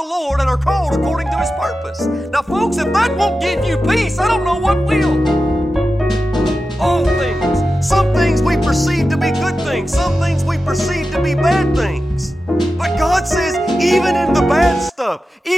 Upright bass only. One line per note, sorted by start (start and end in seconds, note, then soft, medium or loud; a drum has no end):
0.30 1.35 C#2 medium
1.39 2.31 E2 medium
2.35 muted upright bass stroke soft
2.48 3.52 D#2 medium
3.56 4.48 G#1 medium
4.53 4.64 G#2 medium
4.65 5.46 C#2 medium
5.50 5.61 D#2 medium
5.62 5.73 D2 medium
5.74 6.42 G#1 medium
6.46 6.79 B1 medium
6.81 7.50 F1 medium
7.54 7.88 F#1 medium
7.90 8.58 G#1 medium
8.62 8.96 C#2 medium
8.98 10.03 F#1 medium
10.07 11.11 F#1 medium
11.15 12.06 C#2 medium
12.10 12.22 C3 medium
12.23 12.91 F2 medium
12.95 13.29 A#1 medium
13.31 14.23 D#2 medium
14.27 14.38 C#2 medium
14.39 14.89 D#2 medium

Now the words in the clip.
Lord and are called according to his purpose. Now, folks, if that won't give you peace, I don't know what will. All things. Some things we perceive to be good things, some things we perceive to be bad things. But God says, even in the bad stuff,